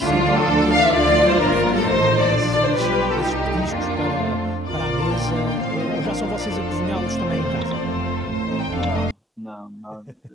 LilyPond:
<<
  \new Staff \with { instrumentName = "Violin section" } { \time 2/4 \key d \minor \tempo 4 = 132 f'8. a'8. f''16 e''16 | \key bes \major d''8. c''16 bes'8. a'16 | c''8. d''8. d''16 c''16 | b'8. a'16 g'8. ees'16 |
f'4. r8 | d''8. a''16 g''8 f''16 g''16 | f''8 ees''16 g''16 f''8. d''16 | a'8. ees''16 d''8 c''16 d''16 |
c''8 bes'16 d''16 c''8. a'16 | c''8. g''16 f''8 ees''16 f''16 | }
  \new Staff \with { instrumentName = "Violin section" } { \time 2/4 \key d \minor << { f'8. a'8. f''16 e''16 | \key bes \major d''8. c''16 bes'8. a'16 | c''8. d''8. d''16 c''16 | b'8. a'16 g'8. ees'16 |
f'4. r8 | bes'4 d''4 | c''4 bes'4 | c''2~ |
c''4 a'4 | r8 c''8 a'8 a'8 | } \\ { r2 | r2 | r2 | r2 |
r2 | f'2 | f'4 d'4 | f'4 f'4~ |
f'4 f'4 | r8 ees'8 d'8 d'8 | } >> }
  \new Staff \with { instrumentName = "Viola section" } { \time 2/4 \key d \minor << { d'16 f'16 d'16 f'16 d'16 f'16 d'16 f'16 | \key bes \major d'16 f'16 d'16 f'16 d'16 bes16 d'16 bes16 | f'16 a'16 f'16 a'16 f'16 d'16 f'16 d'16 | f'4 ees'4 |
d'4 c'8 r8 | f'4 bes4 | c'4 d'4 | d'4 c'4~ |
c'4 c'4 | r8 c'8 d'8 d'8 | } \\ { d16 f16 d16 f16 d16 f16 d16 f16 | d16 f16 d16 f16 bes16 g16 bes16 g16 | a16 f16 a16 f16 d16 f16 d16 f16 | g4 g8 a8 |
bes4 a8 r8 | f4 d4 | f4 f4~ | f4 a4~ |
a4 a4 | r8 a8 a8 a8 | } >> }
  \new Staff \with { instrumentName = "Cello section" } { \clef bass \time 2/4 \key d \minor d'2 | \key bes \major f'2 | ees'4 d'4 | g'4 ees'4 |
d'4. r8 | bes,2 | a,4 bes,4 | f,2 |
e,4 f,4 | a,4 f,4 | }
  \new Staff \with { instrumentName = "Double bass section" } { \clef bass \time 2/4 \key d \minor d,4 d,4 | \key bes \major d,4 g,,4 | a,,4 bes,,4 | b,,4 c,4 |
f,4. r8 | bes,,2 | a,,4 bes,,4 | f,,2 |
e,,4 f,,4 | a,,4 f,,4 | }
>>